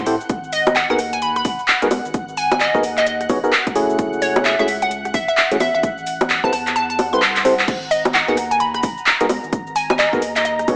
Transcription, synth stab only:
0.06 0.15 C4 medium
0.06 0.15 E4 medium
0.06 0.15 G4 medium
0.06 0.15 A4 medium
0.06 0.15 C5 loud
0.90 0.99 B3 medium
0.90 0.99 D#4 medium
0.90 0.99 F#4 medium
0.90 0.99 G#4 medium
0.90 0.99 A#4 medium
1.82 1.88 B3 medium
1.82 1.88 D#4 medium
1.82 1.88 F#4 medium
1.82 1.88 G#4 medium
1.82 1.88 A#4 loud
2.75 2.83 B3 medium
2.75 2.83 D#4 medium
2.75 2.83 F#4 medium
2.75 2.83 G#4 medium
2.75 2.83 A#4 loud
3.30 3.39 B3 medium
3.30 3.39 D#4 medium
3.30 3.39 F#4 medium
3.30 3.39 G#4 medium
3.30 3.39 C#5 loud
3.44 3.53 B3 loud
3.44 3.53 D#4 medium
3.44 3.53 F#4 medium
3.44 3.53 G#4 medium
3.44 3.53 A#4 loud
3.76 4.56 A3 loud
3.76 4.56 C#4 medium
3.76 4.56 E4 medium
3.76 4.56 F#4 medium
3.76 4.56 G#4 loud
4.59 4.68 A3 medium
4.59 4.68 C#4 medium
4.59 4.68 E4 medium
4.59 4.68 F#4 medium
4.59 4.68 G#4 medium
5.52 5.57 A3 medium
5.52 5.57 C#4 medium
5.52 5.57 E4 medium
5.52 5.57 F#4 medium
5.52 5.57 G#4 medium
6.44 6.53 C4 medium
6.44 6.53 E4 medium
6.44 6.53 G4 medium
6.44 6.53 A4 medium
6.44 6.53 B4 loud
7.13 7.22 C4 medium
7.13 7.22 E4 medium
7.13 7.22 G4 medium
7.13 7.22 A4 medium
7.13 7.22 B4 medium
7.45 7.54 C4 medium
7.45 7.54 E4 medium
7.45 7.54 G4 medium
7.45 7.54 A4 medium
7.45 7.54 C5 loud
8.28 8.37 B3 medium
8.28 8.37 D#4 medium
8.28 8.37 F#4 medium
8.28 8.37 G#4 medium
8.28 8.37 A#4 medium
9.21 9.26 B3 medium
9.21 9.26 D#4 medium
9.21 9.26 F#4 medium
9.21 9.26 G#4 medium
9.21 9.26 A#4 medium
10.13 10.22 B3 medium
10.13 10.22 D#4 medium
10.13 10.22 F#4 medium
10.13 10.22 G#4 medium
10.13 10.22 A#4 loud
10.68 10.75 B3 medium
10.68 10.75 D#4 medium
10.68 10.75 F#4 medium
10.68 10.75 G#4 medium
10.68 10.75 C#5 loud

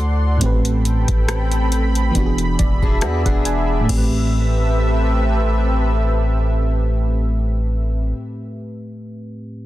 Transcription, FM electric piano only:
0.00 0.35 D3 medium
0.00 0.37 A3 medium
0.00 0.38 E4 medium
0.00 0.39 F#4 medium
0.00 0.40 C5 medium
0.37 2.10 A2 medium
0.37 2.11 A3 medium
0.42 2.12 C4 medium
0.42 2.13 G4 medium
0.46 2.14 B4 medium
2.11 3.84 E3 medium
2.11 3.85 B3 medium
2.15 3.86 D4 medium
2.15 3.87 F#4 medium
2.20 2.25 G4 medium
2.26 3.91 G#4 medium
2.59 2.99 D5 medium
3.02 3.24 E5 medium
3.26 3.44 F#5 medium
3.46 3.86 G#5 medium
3.81 8.62 A2 medium
3.85 8.66 A3 medium
3.89 8.71 C4 medium
3.93 8.75 G4 medium
3.98 8.79 B4 medium

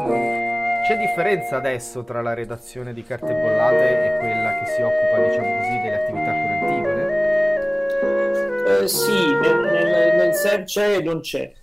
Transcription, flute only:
0.10 1.63 F5 medium
3.21 4.22 D#5 medium
4.20 4.70 F5 medium
4.68 5.42 D#5 medium
5.40 5.65 F5 medium
5.64 5.89 F#5 medium
5.88 6.12 D#5 medium
6.14 6.86 F5 medium
6.84 7.11 C#5 medium
7.09 7.58 D#5 medium
7.57 8.50 C#5 medium
8.49 8.74 B4 medium
8.94 9.65 A#4 medium
9.64 9.88 D5 medium
9.87 10.37 D#5 medium
10.35 10.57 D5 medium

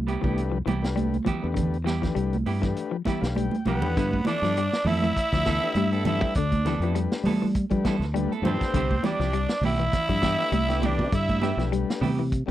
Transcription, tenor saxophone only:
3.67 4.23 B3 medium
4.27 4.88 D4 loud
4.87 6.06 E4 loud
6.06 6.34 E4 loud
6.36 6.91 D4 medium
8.45 9.06 C4 medium
9.04 9.64 D4 loud
9.65 10.87 E4 loud
10.85 11.14 D4 loud
11.14 11.69 E4 loud

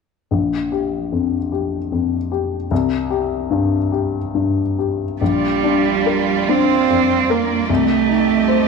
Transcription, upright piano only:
0.31 2.67 A#1 soft
0.72 1.36 G4 soft
1.12 1.76 F2 soft
1.52 2.16 G4 soft
1.92 2.55 F2 soft
2.32 2.71 G4 soft
2.71 5.17 C2 soft
3.10 3.76 G4 soft
3.50 4.18 G2 soft
3.92 4.61 G4 soft
4.35 5.04 G2 soft
4.79 5.21 G4 soft
5.21 7.66 A#1 soft
5.63 6.32 D4 soft
6.06 6.74 A#4 soft
6.49 7.14 D4 soft
6.90 7.54 F2 soft
7.30 7.69 A#4 soft
7.69 8.67 C2 soft
8.09 8.67 D#4 soft
8.48 8.67 C5 soft

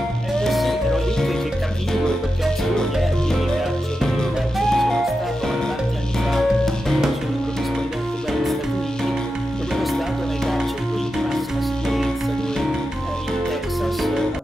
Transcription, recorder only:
0.28 0.83 D#5 medium
0.82 0.99 C#5 medium
0.99 1.17 A#4 medium
1.18 1.52 A#4 loud
2.42 2.58 D#5 loud
2.59 2.76 F4 medium
2.77 2.96 A4 loud
2.95 3.14 D#5 loud
3.13 3.30 F4 loud
3.30 3.47 A4 medium
3.48 3.67 D#5 loud
3.66 3.85 F4 medium
3.84 4.01 A4 medium
4.02 4.36 A4 loud
4.55 4.92 G#5 loud
4.90 5.09 F5 medium
5.08 5.25 D#5 medium
5.26 5.95 A#4 loud
6.32 6.67 C#5 loud
6.85 7.02 D#4 loud
7.04 7.10 C#4 loud
7.21 7.89 C#4 medium
7.92 8.25 F4 loud
8.27 8.44 D#4 medium
8.46 8.52 D#4 medium
8.63 8.97 C#4 medium
8.99 9.67 C#4 medium
9.70 9.87 D#4 medium
9.88 10.05 C#4 medium
10.06 10.74 C#4 loud
10.77 11.11 F4 loud
11.13 11.30 D#4 medium
11.30 11.36 D#4 medium
11.48 11.82 C#4 medium
11.84 12.18 C#4 medium
12.19 12.53 C#4 medium
12.56 12.74 D#4 medium
12.73 12.91 C#4 medium
12.91 13.41 C4 medium
13.62 13.68 G#4 medium
13.67 13.96 F4 loud
13.98 14.15 D#4 medium
14.16 14.33 D#4 medium
14.34 14.39 C4 medium

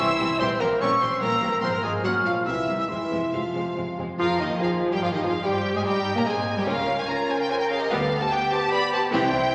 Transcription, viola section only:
0.20 0.29 E3 medium
0.20 0.28 G3 medium
0.41 0.49 E3 loud
0.41 0.49 G3 medium
0.61 0.69 E3 medium
0.61 0.69 G3 medium
0.81 0.89 E3 medium
0.81 0.90 G3 medium
1.01 1.10 E3 medium
1.01 1.09 G3 medium
1.21 1.29 E3 medium
1.21 1.30 G3 medium
1.42 1.50 E3 medium
1.42 1.50 G3 medium
1.62 1.70 F3 medium
1.62 1.70 G#3 medium
1.84 1.92 F3 medium
1.84 1.92 G#3 medium
2.04 2.12 F#3 medium
2.25 2.33 F#3 medium
2.46 2.54 C3 medium
2.46 2.54 G3 medium
2.68 2.76 C3 medium
2.68 2.76 G3 medium
2.90 2.98 C3 medium
2.90 2.98 G#3 medium
3.12 3.20 C3 medium
3.12 3.20 G#3 medium
3.33 3.41 C3 medium
3.33 3.41 G#3 medium
3.55 3.63 C3 medium
3.55 3.63 G#3 medium
3.76 3.84 C3 medium
3.76 3.84 G#3 medium
3.97 4.05 C3 medium
3.97 4.06 G#3 medium
4.19 4.39 F3 medium
4.41 4.61 D#3 medium
4.61 4.92 F3 medium
4.92 5.02 G3 medium
5.02 5.12 F3 loud
5.13 5.17 D#3 medium
5.23 5.31 F3 medium
5.44 5.74 G3 medium
5.75 5.79 G#3 medium
5.85 6.15 G3 medium
6.15 6.26 A#3 medium
6.26 6.34 G#3 medium
6.57 6.61 G3 loud
6.67 6.86 A#3 medium
6.67 6.86 C#4 medium
7.90 8.09 G3 medium
7.90 8.09 B3 medium
9.12 9.32 E3 loud
9.12 9.32 C4 loud

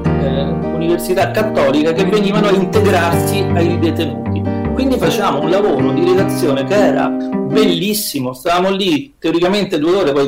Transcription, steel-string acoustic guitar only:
0.04 0.62 D#3 medium
0.04 0.62 F3 medium
0.04 0.63 A#3 medium
0.04 0.62 D#4 medium
0.04 0.61 G4 medium
0.62 1.40 A#3 soft
0.62 1.39 D#4 soft
0.62 1.38 G4 soft
1.38 1.96 A#3 soft
1.38 1.97 D#4 soft
1.38 1.96 G4 soft
1.96 2.33 F3 medium
1.96 2.33 A#3 medium
1.96 2.35 D#4 medium
1.96 2.35 G4 medium
2.34 2.73 F3 medium
2.34 2.73 A#3 medium
2.34 2.74 D#4 medium
2.34 2.74 G4 medium
2.74 3.11 G3 medium
2.74 3.11 A#3 medium
2.74 3.11 D4 medium
2.74 3.12 G4 medium
3.11 3.69 G2 medium
3.11 3.69 D3 medium
3.11 3.70 G3 medium
3.11 3.69 A#3 medium
3.11 3.68 D4 medium
3.11 3.67 G4 medium
3.68 4.47 G3 soft
3.68 4.46 A#3 soft
3.68 4.45 D4 soft
3.68 4.44 G4 soft
4.45 5.02 G3 soft
4.45 5.03 A#3 soft
4.45 5.03 D4 soft
4.45 5.03 G4 soft
5.03 5.40 G3 medium
5.03 5.40 A#3 medium
5.03 5.41 D4 medium
5.03 5.42 G4 medium
5.41 5.78 G3 medium
5.41 5.80 A#3 medium
5.41 5.81 D4 medium
5.41 5.81 G4 medium
5.79 6.17 G3 medium
5.79 6.18 C4 medium
5.79 6.18 D#4 medium
5.79 6.19 G4 medium
6.18 6.76 C3 medium
6.18 6.76 G3 medium
6.18 6.76 C4 medium
6.18 6.74 D#4 medium
6.18 6.73 G4 medium
6.74 7.51 C4 soft
6.74 7.51 D#4 soft
6.74 7.50 G4 soft
7.50 7.72 C4 soft
7.50 7.71 D#4 soft
7.50 7.70 G4 soft

